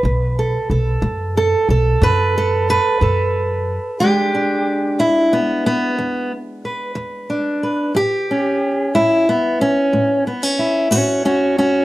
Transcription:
Already playing: B4
0.03 B1 B2
0.39 A4
0.70 B1 A4
1.02 F#2 B2
1.37 A4
1.69 B1 A4
2.02 F#2 B2 B4
2.38 A4
2.70 B4
3.01 F#2 B2 A4
4.00 E2 G#3 D4 G4
4.35 D4
4.99 E2 E4
5.33 B3
5.66 B3
5.99 E2
6.65 B4
6.95 E2
7.30 D4
7.63 B4
7.95 A2 G4
8.31 C#4
8.95 A2 E4
9.29 B3
9.61 C#4
9.93 A2
10.27 B3
10.43 C#4
10.59 E4
10.91 A2 C#4 F#4
11.25 C#4 F#4
11.58 C#4 F#4

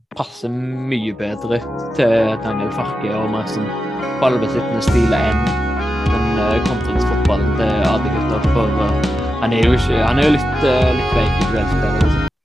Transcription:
0.12 C#2 C#3 F#3 D#4 G#4 B4
0.42 F#4
0.72 C#4
1.02 D#4
1.31 C#4
1.61 F4
1.90 D#4
2.20 C#4
2.50 G#4
2.80 F#4
3.09 C#4
3.40 D#4
3.69 C#4
3.99 C#4 F4
4.29 D#4
4.59 C#4
4.87 C#2 C#3 G#3 B3 D#4 F#4 A#4, kick, floor tom, crash
5.18 G#4
5.32 floor tom
5.47 C#4, snare
5.77 F4 G#4
6.06 F#4 G#4, kick, floor tom
6.36 B1 F#4
6.51 floor tom
6.65 B3 F#4, snare
6.81 floor tom
6.95 B1 C#4
7.25 C#2 F#4 A#4, kick, floor tom
7.55 G#4
7.70 floor tom
7.85 C#4, snare
8.14 D#4 F4
8.44 C#2 C#4 F#4, kick, floor tom
8.74 C#4 F#4
8.83 D#4
8.89 C#4, floor tom
9.03 B3, snare
9.19 floor tom
9.33 C#4
9.63 F#1 F#3 C#4 F#4 G#4 A#4 F5, kick, floor tom
9.93 G#4
10.08 floor tom
10.22 C#4, snare
10.52 F4 G#4
10.82 F#4 G#4, kick, floor tom
11.12 F1 F#4
11.26 floor tom
11.41 C#4 F#4, snare
11.56 floor tom
11.71 F#1 D#4
12.01 G#1 G#3 D#4 F#4 A#4 B4, kick, floor tom

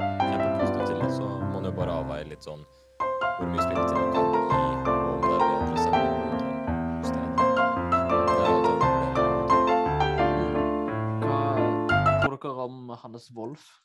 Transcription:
Already playing: G2
0.00 F5
0.20 G3 C4 E4 G5
0.40 E5
0.59 G2 G3 B3 F4 D5
0.80 B4
1.00 C3 C4 E4 C5
1.40 G2
1.80 C2
3.00 C5 C6
3.21 F5 C6 F6
3.41 F2
3.58 E5 E6
3.75 A3 C4 F4 D5 D6
3.95 C5 C6
4.14 A3 C4 F4 A4 A5
4.33 A#4 A#5
4.50 C2 C5 A5 C6
4.85 A3 C4 F4 D5 D6
5.23 A3 C4 F4 C5 C6
5.40 A#4 G5 A#5
5.60 E2
5.76 A4 A5
5.93 A#3 C4 G4 E5 G5
6.32 A#3 C4
6.67 E2
7.03 A#3 C4
7.38 A#3 C4 C5 C6
7.57 F5 C6 F6
7.76 F2
7.92 E5 E6
8.10 A3 C4 F4 D5 D6
8.28 C5 C6
8.45 A3 C4 F4 A4 A5
8.64 A#4 A#5
8.81 C2 C5 A5 C6
9.15 A3 C4 F4 D5 D6
9.50 A3 C4 F4 C5 C6
9.67 A4 F5 A5
9.86 D2
10.00 G4 G5
10.18 A3 D4 F4 D5 F5
10.55 A3 D4 F4
10.88 A2
11.22 A3 D4 F4
11.56 A3 D4 F4
11.89 G1 F5 F6
12.06 E5 E6
12.22 A#3 D4 F6

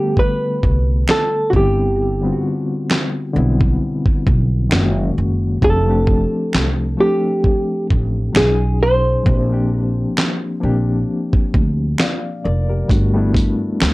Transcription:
Already playing: D3 G3 A3 B3 F#4 G4 A4
0.17 B4, kick
0.63 C2, kick
1.08 A4, finger snap, snare, clap
1.50 G1 D3 G3 B3 F#4, kick
1.54 C4 E4 G4
2.22 D3 G3 B3 C4
2.26 F4
2.32 F#4
2.90 finger snap, snare, clap
3.33 B1 D3 G3 B3 C4
3.38 E4
3.61 kick
4.06 kick
4.27 B1, kick
4.69 F#1 D#3 G#3 A#3 C#4, finger snap, snare, clap
4.74 F#4
5.18 F#1
5.61 F1 F3 A3 C4 D4 A4, kick
5.66 G4
5.86 F3 A3 C4 D4
5.91 G4
6.07 kick
6.53 C2, finger snap, snare, clap
6.97 F3 A3 C4 D4 G4
7.02 A4
7.44 kick
7.90 A1, kick
8.32 B1 B2 F#3 C#4 D#4, finger snap, snare, clap
8.37 G#4
8.83 C5
9.24 A#1 F3 A#3 C4 D4, kick
9.28 G4
9.49 F3 A#3 C4 D4
9.53 G4
10.17 finger snap, snare, clap
10.60 A#1 F3 A#3 C4 D4
10.65 G4
11.33 kick
11.54 D2, kick
11.98 D5 F5, finger snap, snare, clap
12.44 F1 A#4 D5
12.69 G4 A#4
12.88 G1 G3 A3 B3 D4, kick, closed hi-hat
12.93 F#4
13.14 G3 A3 B3 D4
13.18 E4
13.35 kick, closed hi-hat
13.80 D2, finger snap, snare, clap, closed hi-hat

